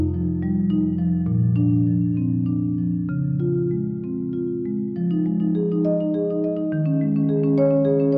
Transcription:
Already playing: F2 D#4
0.14 F3
0.42 G3
0.70 D#4
0.98 F3
1.26 A#2
1.56 D4
1.87 F3
2.17 C4
2.46 D4
2.78 F3
3.09 C#3
3.40 F4
3.71 G#3
4.04 C4
4.33 F4
4.65 G#3
4.96 F3
5.11 D#4
5.26 G#3
5.40 D#4
5.55 G#4
5.72 D#4
5.85 D#5
6.01 D#4
6.14 G#4
6.30 D#4
6.44 D#5
6.56 D#4
6.72 D#3
6.86 C#4
7.01 G#3
7.16 C#4
7.29 G#4
7.43 C#4
7.58 C#5
7.71 C#4
7.85 G#4
8.00 C#4
8.12 C#5

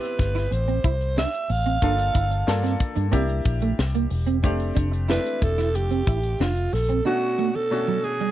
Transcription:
Already playing: B3 C4 E4 G4 B4
0.04 snare, closed hi-hat
0.19 G1, muted clean electric guitar stroke, kick, snare, closed hi-hat
0.35 E4, snare, closed hi-hat
0.51 A1 C5, muted clean electric guitar stroke, closed hi-hat
0.68 C4, closed hi-hat
0.84 C2 E4, kick, closed hi-hat
1.01 closed hi-hat
1.17 D4 E5, snare
1.34 closed hi-hat
1.50 A1 F5, muted clean electric guitar stroke, open hi-hat
1.66 C4, closed hi-hat
1.82 G1 A#3 D4 F4 A4, kick, closed hi-hat
1.99 closed hi-hat
2.14 G1 E4, kick, closed hi-hat
2.31 muted clean electric guitar stroke, closed hi-hat
2.47 G2 A#3 D4 F4 A4, snare
2.63 C4, snare, closed hi-hat
2.79 muted clean electric guitar stroke, kick, closed hi-hat
2.96 G2 D4, closed hi-hat
3.11 C2 A#3 C4 D4 E4 G4, kick, closed hi-hat
3.29 muted clean electric guitar stroke, closed hi-hat
3.45 A#1, kick, closed hi-hat
3.62 A3, closed hi-hat
3.79 C2, snare
3.95 A#3, closed hi-hat
4.10 E1, muted clean electric guitar stroke, open hi-hat
4.27 C4, closed hi-hat
4.43 F1 A3 C4 D4 G4, kick, closed hi-hat
4.60 closed hi-hat
4.75 F1 D4, kick, closed hi-hat
4.91 muted clean electric guitar stroke, closed hi-hat
5.08 A3 C4 D4 E4 B4, snare
5.26 closed hi-hat
5.42 E1 A4, muted clean electric guitar stroke, kick, closed hi-hat
5.58 E4, snare, closed hi-hat
5.75 F1 G4, muted clean electric guitar stroke, closed hi-hat
5.91 C4, closed hi-hat
6.07 A1 E4, kick, closed hi-hat
6.23 closed hi-hat
6.40 F1 D4 F4, snare
6.57 closed hi-hat
6.73 A#1 A4, muted clean electric guitar stroke, snare, open hi-hat
6.89 C4, closed hi-hat
7.05 B2 A3 C#4 D4 F#4
7.38 A3
7.55 A4, muted clean electric guitar stroke
7.71 B2 A3 C#4 D4 F#4
7.88 F#3
8.04 G#4, muted clean electric guitar stroke
8.20 G3

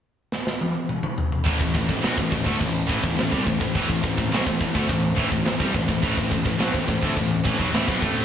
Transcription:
0.32 snare
0.47 snare
0.61 high tom
0.89 mid tom
1.03 mid tom
1.18 floor tom
1.32 floor tom
1.46 A1 A2 E3 A3 C4 A4 C5, kick, crash
1.60 A1 A2 E3, kick
1.75 A1 A2 E3, kick
1.89 A1 A2 E3, kick, snare
2.03 B1 B2 F#3, snare, crash
2.18 A1 A2 E3, kick
2.32 A1 A2 E3, kick
2.46 D2 D3 A3, kick
2.61 A1 A2 E3, kick, crash
2.89 A1 A2 E3, kick
3.03 A1 A2 E3, kick, snare
3.17 A1 A2 E3, snare, crash
3.31 C2 C3 G3, kick
3.47 A1 A2 E3, kick
3.60 A1 A2 E3, kick
3.75 A1 A2 E3, kick, crash
3.89 A1 A2 E3, kick
4.03 A1 A2 E3, kick
4.18 A1 A2 E3, kick
4.32 B1 B2 F#3, snare, crash
4.47 A1 A2 E3, kick
4.61 A1 A2 E3, kick
4.73 D2 D3 A3, kick
4.89 A1 A2 E3, kick, crash
5.15 A1 A2 E3, kick
5.31 A1 A2 E3, kick
5.45 A1 A2 E3, snare, crash
5.60 C2 C3 G3, kick
5.74 A1 A2 E3, kick
5.88 A1 A2 E3, kick
6.03 A1 A2 E3 G4, kick, crash
6.17 A1 A2 E3, kick
6.31 A1 A2 E3, kick
6.45 A1 A2 E3, kick
6.59 B1 B2 F#3, snare, crash
6.74 A1 A2 E3, kick
6.88 A1 A2 E3, kick
7.02 D2 D3 A3, kick
7.16 A1 A2 E3, kick, crash
7.45 A1 A2 E3, kick
7.59 B1 B2 F#3, kick
7.72 A1 A2 E3, snare, crash
7.87 B1 B2 F#3, kick
8.02 A1 A2 E3 A3, kick

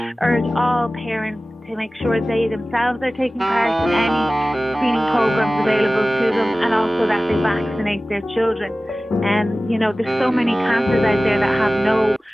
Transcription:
Already playing: A#2 F3 A3 C4 D4
0.22 E2 E3
0.26 G3 A#3
0.32 D4
2.00 D#2 D#3 G3 C4
2.04 C#4 F4
3.40 G3
3.65 E3
3.79 D2 D3 A3
3.83 F3 C4 F4
4.08 D#3
4.30 D3
4.54 C3
4.74 D3
4.96 D#3
5.17 C3
5.27 D3 G3 A3 D4
5.40 D3
5.65 C3
6.31 G2
6.54 F2
7.30 D#2 D#3 A#3
7.34 C#4 F4
8.23 F#4
8.45 A#4
8.68 C5
8.89 C#5
9.11 G#2 F#3 A#3 C4 F4
10.06 C3
10.30 D#2
10.47 F#2
10.71 C3
10.86 C#2 G#2 F3 G3 C4
10.91 D#4

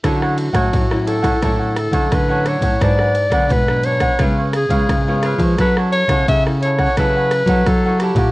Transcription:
0.04 D3 F#3 C#4 D4 E4 F#4 A4 C#5 F#5, kick, cross-stick, ride
0.22 A4 C#5 F#5, cross-stick
0.38 muted cavaquinho stroke, ride
0.53 A2 F#3 C#4 E4 A4 C#5 F#5, kick, cross-stick, ride
0.73 A2, kick, ride
0.91 F#3 C#4 E4, cross-stick
1.06 D4 A4 C#5 F#5, ride
1.22 F#3 C#4 E4 A4 C#5 F#5, kick, cross-stick, ride
1.41 A2 D3 F#3 C#4 D4 E4 A4 C#5 F#5, kick, cross-stick, ride
1.59 A4 C#5 F#5
1.76 A4, muted cavaquinho stroke, cross-stick, ride
1.92 D3 F#3 C#4 E4 A4 C#5 F#5, kick, ride
2.11 A2 D3 B4, kick, cross-stick, ride
2.28 F#3 C#4 E4 A4 C#5 F#5
2.45 D4 A4 C#5 F#5, cross-stick, ride
2.61 A2 C#5 F#5, kick, ride
2.65 A4
2.80 G#2 F#3 B3 D4 G#4 B4 D5, kick, cross-stick, ride
2.84 F#5
2.99 G#4 B4 F#5, cross-stick
3.15 muted cavaquinho stroke, ride
3.30 D3 F#3 B3 D4 F#5, kick, cross-stick, ride
3.35 G#4 B4
3.50 G#2 B2 B4, kick, ride
3.68 F#3 B3 D4, cross-stick
3.84 D4 G#4 B4 C#5 F#5, ride
4.00 G#4 B4 F#5, kick, cross-stick, ride
4.19 C#3 G#3 B3 F4 B4 C#5 F5, kick, cross-stick, ride
4.38 B4 C#5 F5
4.53 G#4, muted cavaquinho stroke, cross-stick, ride
4.69 C#3 G#3 B3 F4 B4 C#5 F5, kick, ride
4.89 G#2 C#3, kick, cross-stick, ride
5.08 G#3 B3 F4 B4 C#5 F5
5.23 F4 B4 C#5 F5, cross-stick, ride
5.38 F3 F5, kick, ride
5.42 B4 C#5
5.58 F#3 C#4 E4 A4 B4 C#5 F#5, kick, cross-stick, ride
5.77 A4 C#5 F#5, cross-stick
5.92 C#5, muted cavaquinho stroke, ride
6.08 C#3 C#4 E4 A4 C#5 F#5, kick, cross-stick, ride
6.28 C#3 E5, kick, ride
6.46 C#4 E4 A4, cross-stick
6.62 E4 A4 C#5, ride
6.66 C#5 F#5
6.78 A4 C#5 F#5, kick, cross-stick, ride
6.97 C#3 F#3 C#4 E4 A4 B4 C#5 F#5, kick, cross-stick, ride
7.16 A4 C#5 F#5
7.31 cross-stick, ride
7.46 F#3 C#4 E4 A4 C#5 F#5, kick, ride
7.50 A4
7.66 C#3 F#3 A4, kick, cross-stick, ride
7.86 C#4 E4 A4 C#5 F#5
8.00 E4 G4 A4 C#5 F#5, cross-stick, ride
8.15 A#2 C#5 F#5, kick, ride
8.19 A4

